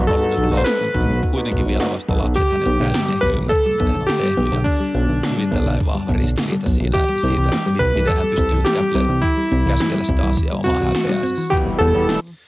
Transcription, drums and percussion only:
0.09 kick loud
0.09 closed hi-hat medium
0.23 closed hi-hat soft
0.37 closed hi-hat medium
0.52 closed hi-hat soft
0.66 snare loud
0.66 closed hi-hat medium
0.80 closed hi-hat soft
0.94 kick medium
0.94 closed hi-hat medium
1.09 closed hi-hat soft
1.23 kick loud
1.23 closed hi-hat medium
1.37 closed hi-hat soft
1.51 kick medium
1.51 closed hi-hat medium
1.66 closed hi-hat soft
1.80 snare loud
1.80 closed hi-hat medium
1.94 closed hi-hat soft
2.08 kick loud
2.08 closed hi-hat medium
2.23 closed hi-hat soft
2.37 kick loud
2.37 closed hi-hat medium
2.51 closed hi-hat soft
2.66 closed hi-hat medium
2.80 closed hi-hat soft
2.94 snare loud
2.94 closed hi-hat medium
3.09 closed hi-hat soft
3.23 kick medium
3.23 closed hi-hat medium
3.37 closed hi-hat soft
3.51 kick loud
3.51 closed hi-hat medium
3.66 closed hi-hat soft
3.80 kick loud
3.80 closed hi-hat medium
3.94 closed hi-hat soft
4.09 snare loud
4.09 closed hi-hat medium
4.23 closed hi-hat soft
4.37 closed hi-hat medium
4.52 closed hi-hat soft
4.66 kick loud
4.66 closed hi-hat medium
4.80 closed hi-hat soft
4.95 closed hi-hat medium
5.09 closed hi-hat soft
5.23 snare loud
5.23 closed hi-hat medium
5.38 closed hi-hat soft
5.52 kick medium
5.52 closed hi-hat medium
5.66 closed hi-hat soft
5.80 kick loud
5.80 closed hi-hat medium
5.95 closed hi-hat soft
6.09 kick medium
6.09 closed hi-hat medium
6.23 closed hi-hat soft
6.38 snare loud
6.38 closed hi-hat medium
6.52 closed hi-hat soft
6.66 kick loud
6.66 closed hi-hat medium
6.80 closed hi-hat soft
6.95 kick loud
6.95 closed hi-hat medium
7.09 closed hi-hat soft
7.23 closed hi-hat medium
7.37 closed hi-hat soft
7.52 snare loud
7.52 closed hi-hat medium
7.66 closed hi-hat soft
7.80 kick medium
7.80 closed hi-hat medium
7.95 closed hi-hat soft
8.09 kick loud
8.09 closed hi-hat medium
8.23 closed hi-hat soft
8.37 kick loud
8.37 closed hi-hat medium
8.52 closed hi-hat soft
8.66 snare loud
8.66 closed hi-hat medium
8.80 closed hi-hat soft
8.95 closed hi-hat medium
9.09 closed hi-hat soft
9.23 kick loud
9.23 closed hi-hat medium
9.37 closed hi-hat soft
9.52 closed hi-hat medium
9.66 closed hi-hat soft
9.80 snare loud
9.80 closed hi-hat medium
9.95 closed hi-hat soft
10.09 kick medium
10.09 closed hi-hat medium
10.23 closed hi-hat soft
10.37 kick loud
10.37 closed hi-hat medium
10.52 closed hi-hat soft
10.66 kick medium
10.66 closed hi-hat medium
10.80 closed hi-hat soft
10.95 snare loud
10.95 closed hi-hat medium
11.09 snare soft
11.09 closed hi-hat soft
11.23 closed hi-hat medium
11.37 closed hi-hat soft
11.52 kick loud
11.52 closed hi-hat medium
11.52 crash loud
11.80 closed hi-hat medium
11.95 closed hi-hat medium
12.09 snare loud
12.09 closed hi-hat medium

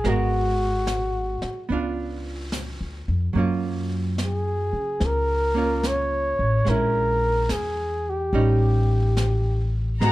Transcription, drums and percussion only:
0.05 brush sweep soft
0.05 snare soft
0.87 snare soft
0.87 hi-hat pedal soft
1.42 snare soft
1.70 brush sweep soft
2.52 snare soft
2.52 hi-hat pedal medium
3.35 brush sweep soft
4.18 snare soft
4.18 hi-hat pedal soft
5.00 brush sweep soft
5.00 snare soft
5.83 snare soft
5.83 hi-hat pedal soft
6.66 brush sweep soft
6.66 snare soft
7.49 snare soft
7.49 hi-hat pedal soft
8.33 brush sweep soft
9.17 snare soft
9.17 hi-hat pedal soft
10.01 brush sweep soft
10.01 snare soft

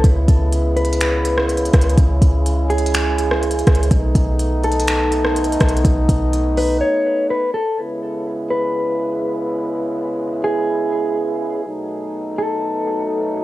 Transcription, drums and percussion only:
0.04 kick loud
0.04 closed hi-hat medium
0.28 kick medium
0.28 closed hi-hat medium
0.52 closed hi-hat medium
0.77 closed hi-hat soft
0.85 closed hi-hat medium
0.93 closed hi-hat medium
1.01 finger snap loud
1.01 closed hi-hat medium
1.25 closed hi-hat medium
1.38 cross-stick medium
1.49 closed hi-hat medium
1.57 closed hi-hat medium
1.65 closed hi-hat medium
1.73 kick loud
1.73 cross-stick medium
1.73 closed hi-hat medium
1.81 closed hi-hat medium
1.90 closed hi-hat medium
1.98 kick loud
1.98 closed hi-hat medium
2.22 kick medium
2.22 closed hi-hat medium
2.46 closed hi-hat medium
2.70 closed hi-hat soft
2.78 closed hi-hat medium
2.86 closed hi-hat medium
2.94 finger snap loud
2.94 closed hi-hat medium
3.18 closed hi-hat medium
3.31 cross-stick medium
3.43 closed hi-hat medium
3.51 closed hi-hat medium
3.59 closed hi-hat medium
3.67 kick loud
3.67 cross-stick medium
3.67 closed hi-hat medium
3.75 closed hi-hat medium
3.83 closed hi-hat medium
3.91 kick loud
3.91 closed hi-hat medium
4.15 kick medium
4.15 closed hi-hat medium
4.39 closed hi-hat medium
4.64 closed hi-hat soft
4.72 closed hi-hat medium
4.80 closed hi-hat medium
4.88 finger snap loud
4.88 closed hi-hat medium
5.12 closed hi-hat medium
5.25 cross-stick medium
5.36 closed hi-hat medium
5.44 closed hi-hat medium
5.52 closed hi-hat medium
5.60 kick loud
5.60 cross-stick medium
5.60 closed hi-hat medium
5.69 closed hi-hat medium
5.77 closed hi-hat medium
5.85 kick loud
5.85 closed hi-hat medium
6.09 kick medium
6.09 closed hi-hat medium
6.33 closed hi-hat medium
6.57 open hi-hat medium

